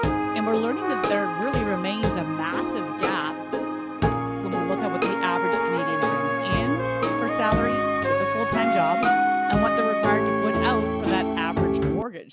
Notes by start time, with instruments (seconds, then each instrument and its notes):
Already playing: nylon-string guitar F#3 A#3 C#4 F4, string section D#6
0.03 nylon-string guitar G#2, felt piano G#2 C4 D#4 G#4, flugelhorn G#4, string section C5 D#5 G#5, kick, closed hi-hat
0.28 nylon-string guitar D#4
0.53 felt piano C4 D#4 G#4, nylon-string guitar G#4, closed hi-hat
0.78 nylon-string guitar D#4, flugelhorn F#4
1.03 felt piano C4 D#4 G#4, nylon-string guitar G#4, flugelhorn G#4, cross-stick, closed hi-hat
1.29 nylon-string guitar D#4
1.53 felt piano C4 D#4 G#4, nylon-string guitar G#4, kick, closed hi-hat
1.78 nylon-string guitar C4
2.03 nylon-string guitar G#2, felt piano C4 D#4 G#4, string section G#5, kick, closed hi-hat
2.27 nylon-string guitar D#4
2.52 felt piano C4 D#4 F4, nylon-string guitar G#4, closed hi-hat
2.77 nylon-string guitar D#4
3.02 felt piano C4 D#4 G#4, nylon-string guitar G#4, cross-stick, closed hi-hat
3.27 nylon-string guitar D#4
3.52 felt piano C4 D#4 G#4, nylon-string guitar G#4, closed hi-hat
3.77 nylon-string guitar C4
4.02 fingered electric bass A#1, nylon-string guitar A#2, felt piano A#2 A#3 C#4 G#4, string section A#4 F5 G#5 C#6, kick, closed hi-hat
4.27 nylon-string guitar F4
4.51 felt piano A#3 C#4 G#4, nylon-string guitar G#4, flugelhorn G#4, closed hi-hat
4.77 nylon-string guitar F4, flugelhorn F#4
5.01 felt piano A#3 C#4 G#4, nylon-string guitar G#4, flugelhorn A#4, cross-stick, closed hi-hat
5.26 nylon-string guitar F4
5.51 felt piano A#3 C#4 G#4, nylon-string guitar G#4, closed hi-hat
5.76 nylon-string guitar C#4, flugelhorn C#5
6.01 nylon-string guitar A#2, felt piano A#3 C#4 G#4, closed hi-hat
6.26 nylon-string guitar F4
6.51 fingered electric bass A#1, felt piano A#3 C#4 F4, nylon-string guitar G#4, kick, closed hi-hat
6.76 nylon-string guitar F4, flugelhorn C5
7.02 felt piano A#3 C#4 D#4, nylon-string guitar G#4, flugelhorn C#5, cross-stick, closed hi-hat
7.26 nylon-string guitar F4, flugelhorn D#5
7.51 fingered electric bass G#1, nylon-string guitar G#2, felt piano G#2 G#3 C#4 F#4, string section F#4 G#4 D#5, kick, closed hi-hat
7.77 nylon-string guitar C#4
8.02 fingered electric bass G#1, nylon-string guitar G#2, flugelhorn C#5, closed hi-hat
8.27 nylon-string guitar F#4
8.51 felt piano G#3 C#4 F#4, nylon-string guitar G#4, flugelhorn F5, closed hi-hat
8.77 nylon-string guitar F#4
9.02 felt piano G#3 C#4 D#4, nylon-string guitar G#4, flugelhorn F#5, cross-stick, closed hi-hat
9.27 nylon-string guitar F#4
9.52 felt piano G#3 C#4 F#4, nylon-string guitar G#4, flugelhorn D#5, kick, closed hi-hat
9.78 nylon-string guitar C#4, closed hi-hat
10.02 fingered electric bass A1, nylon-string guitar A2, felt piano A2 A3 C#4 G4, string section A4 E5 G5, flugelhorn C#5, closed hi-hat
10.28 nylon-string guitar E4
10.53 fingered electric bass E2, felt piano A3 C#4 E4, nylon-string guitar A4, closed hi-hat
10.79 nylon-string guitar E4, closed hi-hat
11.05 felt piano A3 C#4 E4, nylon-string guitar A4, snare
11.30 nylon-string guitar E4
11.56 fingered electric bass C#2, felt piano A3 C#4 G4, nylon-string guitar A4, mid tom
11.81 nylon-string guitar C#4, floor tom